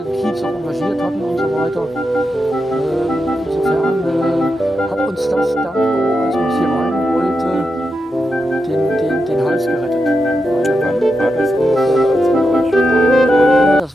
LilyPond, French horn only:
\new Staff \with { instrumentName = "French horn" } { \time 6/8 \key c \major \tempo 4. = 105 g'8 f'4 e'8 d'4 | f'8 g'4 a'8 b'4 | a'8 g'4 f'8 e'4 | g'4. e'4. |
d''8 b'8 c''8 b'4 r8 | a'8 g'8 e'8 f'8 d'8 f'8 | e'4. r4. | e'8 f'4 g'8 a'8 f'8 |
g'8 f'4 e'8 d'4 | f'8 g'8 b'8 a'8 b'8 g'8 | a'8 g'4 f'8 e'4 | \key e \minor g'8 a'8 c''8 b'8 c''8 d''8 | }